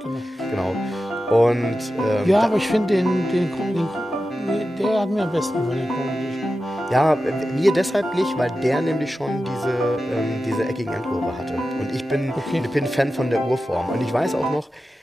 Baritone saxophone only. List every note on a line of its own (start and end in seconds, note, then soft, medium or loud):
0.38 0.88 C3 medium
0.91 1.41 G2 medium
1.45 2.28 C3 medium
2.34 2.83 G2 loud
2.87 3.70 C3 loud
3.76 4.26 G2 medium
4.29 4.85 C3 medium
5.18 5.68 G2 medium
5.71 6.54 C3 loud
6.60 7.10 G2 loud
7.13 7.96 C3 loud
8.02 8.52 G2 medium
8.55 9.11 C3 medium
9.44 9.93 G2 loud
9.97 10.80 C3 loud
10.86 11.36 G2 medium
11.39 12.23 C3 loud
12.28 12.78 G2 medium
12.82 13.38 C3 medium
13.71 14.21 G2 medium
14.24 14.59 C3 loud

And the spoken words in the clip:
Genau. Genau. Und ähm, Ja, aber ich finde den, den, den, der hat mir am besten gefallen, der Grand Edition. Ja, mir deshalb nicht, weil der nämlich schon diese, ähm, diese eckigen Endrohre hatte. Und ich bin, Okay. ich bin Fan von der Urform. Und ich weiß auch noch,